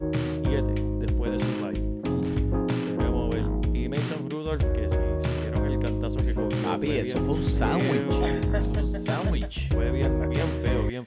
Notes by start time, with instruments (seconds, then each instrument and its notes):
Already playing: upright bass D#2, tine electric piano D#3 D#4 F#4 C#5
0.13 snare, closed hi-hat
0.45 upright bass G#1, tine electric piano G#3 D#4 F#4 C5, kick, closed hi-hat
0.76 closed hi-hat
1.08 upright bass A#1, kick, closed hi-hat
1.25 tine electric piano G#3 D#4 F#4 C5
1.40 snare, closed hi-hat
1.73 upright bass G#1, closed hi-hat
2.03 upright bass F1, tine electric piano F3 C4 D#4 G#4, closed hi-hat
2.23 snare
2.36 upright bass G#1, kick, closed hi-hat
2.52 tine electric piano F3 C4 D#4 G#4
2.69 snare, closed hi-hat
2.97 upright bass F1, tine electric piano F3 A#3 D#4 G#4, kick, closed hi-hat
3.32 upright bass G#1, closed hi-hat
3.63 kick, closed hi-hat
3.95 snare, closed hi-hat
4.30 closed hi-hat
4.46 upright bass C#2
4.60 upright bass D#2, tine electric piano D#3 D#4 F#4 C#5, kick, closed hi-hat
4.91 tine electric piano D#3 D#4 F#4 C#5, kick, closed hi-hat
5.24 snare, closed hi-hat
5.55 upright bass G#1, tine electric piano G#3 D#4 F#4 C5, kick, closed hi-hat
5.87 closed hi-hat
6.19 upright bass A#1, kick, closed hi-hat
6.36 tine electric piano G#3 D#4 F#4 C5
6.50 snare, closed hi-hat
6.84 upright bass G#1, closed hi-hat
7.14 upright bass F1, tine electric piano F3 C4 D#4 G#4, closed hi-hat
7.33 snare
7.47 upright bass G#1, kick, closed hi-hat
7.63 tine electric piano F3 C4 D#4 G#4
7.79 snare, closed hi-hat
8.08 upright bass F1, tine electric piano F3 A#3 D#4 G#4, kick, open hi-hat
8.42 upright bass G#1, kick, closed hi-hat
8.74 kick, closed hi-hat
9.06 snare, closed hi-hat
9.25 kick
9.41 closed hi-hat
9.56 upright bass C#2
9.71 upright bass D#2, tine electric piano D#3 D#4 F#4 C#5, kick, closed hi-hat
10.02 tine electric piano D#3 D#4 F#4 C#5, kick, closed hi-hat
10.35 snare, closed hi-hat
10.66 upright bass G#1, tine electric piano G#3 D#4 F#4 C5, kick, closed hi-hat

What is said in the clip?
7 después de su bye. Hmm. Veremos a ver. Y Mason Rudolph, que si, si vieron el cantazo que cogió. Papi, eso bien fue un feo. sándwich. Eso fue un sándwich. Fue bien, bien feo, bien